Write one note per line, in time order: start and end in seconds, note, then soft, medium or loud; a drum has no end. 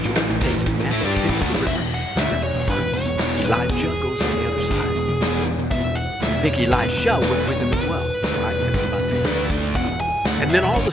0.04 0.16 A1 medium
0.04 0.16 A2 medium
0.04 0.16 E3 medium
0.04 snare soft
0.15 0.28 A1 medium
0.15 0.29 A2 medium
0.15 0.29 E3 medium
0.15 snare loud
0.15 ride loud
0.29 0.41 A1 medium
0.29 0.41 A2 medium
0.29 0.41 E3 medium
0.41 0.53 D#2 loud
0.41 0.53 D#3 medium
0.41 0.53 A#3 loud
0.41 kick loud
0.41 ride medium
0.53 0.65 A1 medium
0.53 0.65 A2 medium
0.53 0.66 E3 medium
0.66 0.77 A1 medium
0.66 0.77 A2 medium
0.66 0.78 E3 medium
0.66 kick medium
0.66 ride medium
0.78 0.90 A1 medium
0.78 0.91 A2 medium
0.78 0.90 E3 medium
0.90 1.03 A2 medium
0.90 1.03 A3 medium
0.90 1.03 E4 medium
0.90 ride medium
1.03 1.27 G2 medium
1.03 1.29 G3 loud
1.03 1.29 D4 loud
1.03 1.29 G4 medium
1.17 kick medium
1.29 1.41 A1 medium
1.29 1.41 A2 medium
1.29 1.41 E3 loud
1.29 kick medium
1.41 1.53 D2 medium
1.41 1.53 D3 loud
1.41 1.54 A3 loud
1.41 kick medium
1.53 1.65 A1 medium
1.53 1.66 A2 loud
1.53 1.66 E3 loud
1.53 snare loud
1.66 1.77 E1 medium
1.66 1.78 E2 medium
1.66 1.79 B2 loud
1.66 1.74 E5 medium
1.66 kick loud
1.66 crash loud
1.78 2.02 E1 medium
1.78 2.00 E2 medium
1.78 2.00 B2 medium
1.92 2.19 F#5 loud
1.92 open hi-hat soft
2.16 2.28 D2 medium
2.16 2.29 D3 medium
2.16 2.30 A3 medium
2.16 2.43 E5 medium
2.16 snare loud
2.16 open hi-hat medium
2.29 2.53 E1 medium
2.29 2.50 E2 medium
2.29 2.50 B2 medium
2.43 2.66 C#5 medium
2.43 open hi-hat medium
2.54 2.66 E1 medium
2.54 2.68 E2 medium
2.54 2.68 B2 medium
2.67 2.79 G1 medium
2.67 2.80 G2 medium
2.67 2.81 D3 medium
2.67 2.95 B4 medium
2.67 kick loud
2.67 open hi-hat medium
2.79 2.91 E1 medium
2.79 2.93 E2 medium
2.79 2.93 B2 medium
2.92 3.03 E1 medium
2.92 3.05 E2 medium
2.92 3.06 B2 medium
2.92 3.45 C#5 medium
2.92 open hi-hat medium
3.04 3.15 E1 medium
3.04 3.17 E2 medium
3.04 3.18 B2 medium
3.16 3.40 E1 medium
3.16 3.43 E2 medium
3.16 3.43 B2 medium
3.16 3.43 E3 medium
3.16 snare loud
3.16 open hi-hat medium
3.43 3.55 E1 medium
3.43 3.56 E2 medium
3.43 3.56 B2 medium
3.43 3.70 B4 medium
3.43 open hi-hat soft
3.55 3.67 E1 medium
3.55 3.67 E2 medium
3.55 3.68 B2 medium
3.69 3.81 E1 medium
3.69 3.80 E2 medium
3.69 3.81 B2 loud
3.69 5.42 G#4 medium
3.69 kick loud
3.69 open hi-hat medium
3.82 4.05 E1 medium
3.82 4.02 E2 medium
3.82 4.02 B2 medium
3.95 open hi-hat soft
4.19 4.31 D2 medium
4.19 4.31 D3 medium
4.19 4.31 A3 loud
4.19 snare loud
4.19 open hi-hat medium
4.32 4.56 E1 medium
4.32 4.52 E2 medium
4.32 4.52 B2 medium
4.46 open hi-hat medium
4.58 4.69 E1 medium
4.58 4.70 E2 medium
4.58 4.70 B2 medium
4.71 4.82 G1 medium
4.71 4.82 G2 medium
4.71 4.82 D3 loud
4.71 kick medium
4.71 open hi-hat medium
4.83 4.94 E1 medium
4.83 4.94 E2 medium
4.83 4.95 B2 medium
4.95 5.07 E1 medium
4.95 5.07 E2 medium
4.95 5.08 B2 medium
4.95 open hi-hat medium
5.08 5.19 E1 medium
5.08 5.20 E2 medium
5.08 5.21 B2 medium
5.20 5.43 E1 medium
5.20 5.45 E2 medium
5.20 5.45 B2 medium
5.20 5.46 E3 medium
5.20 snare loud
5.20 open hi-hat medium
5.45 5.57 E1 medium
5.45 5.58 E2 medium
5.45 5.58 B2 medium
5.45 open hi-hat medium
5.59 5.70 E1 medium
5.59 5.71 E2 medium
5.59 5.71 B2 medium
5.71 5.83 E1 medium
5.71 5.82 E2 medium
5.71 5.83 B2 loud
5.71 5.97 E5 loud
5.71 kick loud
5.71 open hi-hat medium
5.83 6.07 E1 medium
5.83 6.03 E2 medium
5.83 6.04 B2 medium
5.95 6.19 F#5 medium
5.95 open hi-hat soft
6.21 6.33 D2 medium
6.21 6.33 D3 medium
6.21 6.33 A3 loud
6.21 6.46 E5 medium
6.21 snare loud
6.21 open hi-hat medium
6.33 6.58 E1 medium
6.33 6.54 E2 medium
6.33 6.54 B2 medium
6.46 6.72 C#5 medium
6.46 open hi-hat medium
6.59 6.71 E1 medium
6.59 6.70 E2 medium
6.59 6.71 B2 medium
6.71 6.84 G1 medium
6.71 6.83 G2 medium
6.71 6.83 D3 loud
6.71 6.96 B4 medium
6.71 kick loud
6.71 open hi-hat medium
6.84 6.96 E1 medium
6.84 6.96 E2 medium
6.84 6.97 B2 medium
6.97 7.09 E1 medium
6.97 7.09 E2 medium
6.97 7.09 B2 medium
6.97 7.49 B4 medium
6.97 open hi-hat medium
7.10 7.22 E1 medium
7.10 7.20 E2 medium
7.10 7.21 B2 medium
7.21 7.46 E1 medium
7.21 7.46 E2 medium
7.21 7.47 B2 medium
7.21 7.47 E3 medium
7.21 snare loud
7.21 open hi-hat medium
7.47 7.59 E1 medium
7.47 7.59 E2 medium
7.47 7.59 B2 medium
7.47 7.71 C#5 medium
7.47 open hi-hat medium
7.59 7.71 E1 medium
7.59 7.71 E2 medium
7.59 7.72 B2 medium
7.72 7.84 E1 medium
7.72 7.84 E2 medium
7.72 7.85 B2 loud
7.72 9.46 B4 medium
7.72 kick loud
7.72 open hi-hat medium
7.84 8.08 E1 medium
7.84 8.06 E2 medium
7.84 8.06 B2 medium
7.98 open hi-hat medium
8.23 8.34 D2 medium
8.23 8.35 D3 medium
8.23 8.36 A3 medium
8.23 snare loud
8.23 open hi-hat medium
8.35 8.59 E1 medium
8.35 8.56 E2 medium
8.35 8.56 B2 medium
8.48 open hi-hat medium
8.60 8.73 E1 medium
8.60 8.73 E2 medium
8.60 8.74 B2 medium
8.74 8.86 G1 medium
8.74 8.86 G2 medium
8.74 8.86 D3 loud
8.74 kick loud
8.74 open hi-hat medium
8.86 8.98 E1 medium
8.86 8.98 E2 medium
8.86 8.98 B2 medium
8.98 9.10 E1 medium
8.98 9.11 E2 medium
8.98 9.11 B2 medium
8.98 open hi-hat medium
9.11 9.23 E1 medium
9.11 9.25 E2 medium
9.11 9.24 B2 medium
9.11 snare soft
9.24 9.48 D2 medium
9.24 9.49 D3 medium
9.24 9.49 A3 medium
9.24 9.49 D4 medium
9.24 snare loud
9.24 open hi-hat medium
9.50 9.73 D2 medium
9.50 9.75 D3 medium
9.50 9.75 A3 medium
9.50 9.75 D4 medium
9.50 kick loud
9.50 open hi-hat soft
9.75 9.87 E1 medium
9.75 9.87 E2 medium
9.75 9.88 B2 medium
9.75 9.99 F#5 medium
9.75 kick loud
9.75 open hi-hat medium
9.87 10.11 E1 medium
9.87 10.08 E2 medium
9.87 10.09 B2 medium
10.00 10.26 G#5 medium
10.00 open hi-hat soft
10.25 10.37 D2 medium
10.25 10.38 D3 medium
10.25 10.38 A3 medium
10.25 10.52 F#5 loud
10.25 snare loud
10.25 open hi-hat medium
10.38 10.62 E1 medium
10.38 10.59 E2 medium
10.38 10.59 B2 medium
10.50 10.74 E5 medium
10.50 open hi-hat medium
10.64 10.75 E1 medium
10.64 10.76 E2 medium
10.64 10.77 B2 medium
10.75 10.88 G1 medium
10.75 10.88 G2 medium
10.75 10.88 D3 medium
10.75 10.88 C#5 medium
10.75 kick loud
10.75 open hi-hat medium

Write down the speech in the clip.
Jordan, takes his mantle, hits the river. The river parts. Elijah goes on the other side. We think Elisha went with him as well. Why? Because I'm about to tell you in a minute. And then all of a